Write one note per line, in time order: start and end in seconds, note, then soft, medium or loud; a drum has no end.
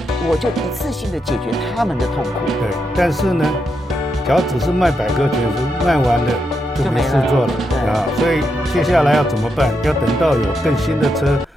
0.08 0.28 B1 loud
0.08 0.43 B3 loud
0.08 0.29 D4 medium
0.08 0.43 D4 loud
0.08 0.29 F#4 medium
0.08 0.43 F#4 loud
0.08 0.29 B4 medium
0.08 0.29 D5 medium
0.08 kick medium
0.08 crash medium
0.32 0.52 A1 medium
0.32 kick medium
0.32 closed hi-hat medium
0.44 0.79 F#3 medium
0.44 0.79 B3 medium
0.44 0.65 D4 medium
0.44 0.79 E4 medium
0.44 0.65 F#4 medium
0.44 0.65 B4 medium
0.44 0.65 D5 medium
0.44 snare soft
0.56 0.77 B1 loud
0.56 0.71 D4 medium
0.56 0.72 F#4 medium
0.56 0.72 B4 medium
0.56 snare loud
0.56 closed hi-hat medium
0.80 1.00 G#1 medium
0.80 1.07 D4 medium
0.80 1.07 F#4 medium
0.80 1.07 B4 medium
0.80 1.07 D5 medium
0.80 kick medium
0.80 closed hi-hat medium
1.04 1.30 F#1 medium
1.04 3.87 F#3 medium
1.04 3.87 D4 medium
1.04 3.87 B4 medium
1.04 kick medium
1.04 closed hi-hat loud
1.27 1.48 B2 medium
1.27 1.74 B3 medium
1.27 1.48 D4 medium
1.27 1.73 D4 medium
1.27 1.48 F#4 medium
1.27 1.74 F#4 medium
1.27 1.48 B4 medium
1.27 1.48 D5 medium
1.27 kick medium
1.27 closed hi-hat medium
1.52 1.72 A1 medium
1.52 1.67 D4 medium
1.52 1.67 F#4 medium
1.52 1.68 B4 medium
1.52 snare loud
1.52 closed hi-hat medium
1.63 1.84 D4 medium
1.63 1.84 F#4 medium
1.63 1.84 B4 medium
1.63 1.84 E5 medium
1.76 1.96 A#1 medium
1.76 closed hi-hat medium
1.99 2.19 B1 loud
1.99 2.20 D4 medium
1.99 2.20 F#4 medium
1.99 2.20 B4 medium
1.99 2.20 D5 medium
1.99 kick loud
1.99 closed hi-hat medium
2.24 2.43 A1 medium
2.24 closed hi-hat medium
2.35 2.56 D4 medium
2.35 2.56 F#4 medium
2.35 2.56 B4 medium
2.35 2.56 D5 medium
2.47 2.67 B1 medium
2.47 2.62 D4 medium
2.47 2.62 F#4 loud
2.47 2.62 B4 loud
2.47 snare loud
2.47 closed hi-hat medium
2.71 2.91 G#1 medium
2.71 2.98 D4 medium
2.71 2.98 F#4 medium
2.71 2.98 B4 medium
2.71 2.98 D5 medium
2.71 2.93 E5 medium
2.71 closed hi-hat medium
2.95 3.14 F#1 medium
2.95 3.17 F#5 medium
2.95 kick medium
2.95 closed hi-hat medium
3.19 3.38 B2 loud
3.19 3.39 D4 medium
3.19 3.39 F#4 medium
3.19 3.39 B4 medium
3.19 3.39 D5 medium
3.19 3.41 A5 medium
3.19 kick medium
3.19 closed hi-hat medium
3.42 3.62 C2 loud
3.42 3.57 D4 medium
3.42 3.57 F#4 medium
3.42 3.58 B4 medium
3.42 3.87 B5 medium
3.42 snare loud
3.42 closed hi-hat medium
3.54 3.75 D4 medium
3.54 3.75 F#4 medium
3.54 3.75 B4 medium
3.54 3.75 D5 medium
3.66 3.85 C#2 medium
3.66 kick medium
3.66 open hi-hat medium
3.90 4.09 D2 loud
3.90 4.24 A3 loud
3.90 7.66 D4 medium
3.90 4.10 D4 medium
3.90 4.24 D4 loud
3.90 4.10 F#4 medium
3.90 4.24 F#4 loud
3.90 4.10 A4 medium
3.90 7.66 A4 medium
3.90 4.11 D5 medium
3.90 7.67 F#5 loud
3.90 kick loud
3.90 closed hi-hat medium
4.14 4.33 C#2 medium
4.14 kick medium
4.14 closed hi-hat medium
4.25 4.59 F#3 medium
4.25 4.59 A3 medium
4.25 4.46 D4 medium
4.25 4.59 E4 medium
4.25 4.46 F#4 medium
4.25 4.46 A4 medium
4.25 4.46 D5 medium
4.37 4.57 D2 medium
4.37 4.52 D4 medium
4.37 4.53 F#4 medium
4.37 4.53 A4 medium
4.37 snare loud
4.37 closed hi-hat medium
4.61 4.80 B1 medium
4.61 4.89 D4 medium
4.61 4.89 F#4 medium
4.61 4.89 A4 medium
4.61 4.89 D5 medium
4.61 kick medium
4.61 closed hi-hat medium
4.85 5.04 A1 loud
4.85 kick medium
4.85 closed hi-hat loud
5.08 5.28 D3 medium
5.08 5.54 A3 medium
5.08 5.29 D4 medium
5.08 5.54 D4 medium
5.08 5.29 F#4 medium
5.08 5.54 F#4 medium
5.08 5.29 A4 medium
5.08 5.29 D5 loud
5.08 kick medium
5.08 closed hi-hat medium
5.33 5.52 C2 medium
5.33 5.47 D4 medium
5.33 5.48 F#4 medium
5.33 5.48 A4 medium
5.33 snare medium
5.33 closed hi-hat medium
5.45 5.65 D4 medium
5.45 5.65 F#4 medium
5.45 5.65 A4 medium
5.45 5.65 D5 medium
5.56 5.75 C#2 medium
5.56 closed hi-hat medium
5.80 5.99 D2 loud
5.80 6.00 D4 medium
5.80 6.01 F#4 medium
5.80 6.01 A4 medium
5.80 6.01 D5 medium
5.80 kick loud
5.80 closed hi-hat medium
6.04 6.23 C#2 loud
6.04 kick medium
6.04 closed hi-hat medium
6.16 6.36 D4 medium
6.16 6.36 F#4 medium
6.16 6.36 A4 medium
6.16 6.36 D5 loud
6.16 snare soft
6.28 6.52 E2 loud
6.28 6.42 D4 medium
6.28 6.43 F#4 medium
6.28 6.43 A4 loud
6.28 snare loud
6.28 closed hi-hat medium
6.51 6.71 D2 medium
6.51 6.78 D4 medium
6.51 6.78 F#4 medium
6.51 6.78 A4 medium
6.51 6.78 D5 loud
6.51 closed hi-hat medium
6.76 6.94 D3 loud
6.76 kick medium
6.76 closed hi-hat medium
6.98 7.19 D2 medium
6.98 7.19 D4 medium
6.98 7.19 F#4 medium
6.98 7.19 A4 medium
6.98 7.19 D5 loud
6.98 kick medium
6.98 closed hi-hat medium
7.23 7.33 D2 loud
7.23 7.37 D4 medium
7.23 7.38 F#4 medium
7.23 7.38 A4 medium
7.35 7.55 D4 medium
7.35 7.55 F#4 medium
7.35 7.55 A4 medium
7.35 7.55 D5 medium
7.47 7.66 A#1 medium
7.47 snare medium
7.59 snare medium
7.70 7.89 B1 loud
7.70 9.56 B3 medium
7.70 7.90 D4 medium
7.70 7.91 F#4 medium
7.70 9.57 F#4 medium
7.70 7.91 B4 medium
7.70 9.57 D5 loud
7.70 7.91 D5 medium
7.70 kick loud
7.70 closed hi-hat loud
7.95 8.19 F#1 medium
7.95 closed hi-hat medium
8.06 8.26 D4 medium
8.06 8.27 F#4 medium
8.06 8.27 B4 medium
8.06 8.27 D5 medium
8.06 snare soft
8.17 8.47 B1 loud
8.17 8.33 D4 medium
8.17 8.33 F#4 medium
8.17 8.33 B4 medium
8.17 snare loud
8.17 closed hi-hat medium
8.41 8.62 D4 medium
8.41 8.62 F#4 medium
8.41 8.62 B4 medium
8.41 8.62 D5 medium
8.41 kick medium
8.41 closed hi-hat medium
8.54 8.63 C#2 medium
8.65 8.84 F#1 medium
8.65 kick medium
8.65 closed hi-hat loud
8.77 9.04 D4 medium
8.77 9.04 F#4 medium
8.77 9.04 B4 medium
8.77 9.04 D5 medium
8.88 9.08 B2 loud
8.88 kick medium
8.88 closed hi-hat medium
9.13 9.32 G1 medium
9.13 9.27 D4 medium
9.13 9.28 F#4 medium
9.13 9.28 B4 medium
9.13 snare loud
9.13 closed hi-hat medium
9.24 9.45 D4 medium
9.24 9.45 F#4 medium
9.24 9.45 B4 medium
9.24 9.45 D5 medium
9.36 9.56 G#1 medium
9.36 closed hi-hat medium
9.48 snare soft
9.59 9.79 A1 loud
9.59 11.23 C#4 medium
9.59 9.80 C#4 medium
9.59 9.80 E4 medium
9.59 11.23 A4 medium
9.59 9.80 A4 medium
9.59 9.80 C#5 medium
9.59 11.23 E5 loud
9.59 kick loud
9.59 closed hi-hat loud
9.84 10.03 E2 medium
9.84 kick loud
9.84 closed hi-hat medium
9.95 10.16 C#4 medium
9.95 10.16 E4 medium
9.95 10.16 A4 medium
9.95 10.16 C#5 medium
10.07 10.36 C#2 loud
10.07 10.22 C#4 medium
10.07 10.22 E4 medium
10.07 10.23 A4 medium
10.07 snare loud
10.07 closed hi-hat medium
10.31 10.51 C#4 medium
10.31 10.51 E4 medium
10.31 10.51 A4 medium
10.31 10.52 C#5 medium
10.31 closed hi-hat medium
10.43 10.53 D2 loud
10.43 kick loud
10.55 10.74 E2 loud
10.55 closed hi-hat medium
10.66 10.93 C#4 medium
10.66 10.94 E4 medium
10.66 10.94 A4 medium
10.66 10.94 C#5 medium
10.78 10.98 A2 medium
10.78 kick medium
10.78 closed hi-hat medium
11.02 11.22 F1 loud
11.02 11.17 C#4 medium
11.02 11.18 E4 medium
11.02 11.18 A4 medium
11.02 snare loud
11.02 closed hi-hat medium
11.14 11.24 C#4 medium
11.14 11.26 E4 medium
11.14 11.26 A4 medium
11.14 11.25 C#5 medium
11.26 11.44 F#1 medium
11.26 11.44 C#4 medium
11.26 11.44 F#4 medium
11.26 11.32 G#4 medium
11.26 11.44 A4 medium
11.26 11.44 C#5 loud
11.26 11.44 F#5 medium
11.26 kick loud
11.26 closed hi-hat medium
11.32 11.44 A4 medium
11.39 snare soft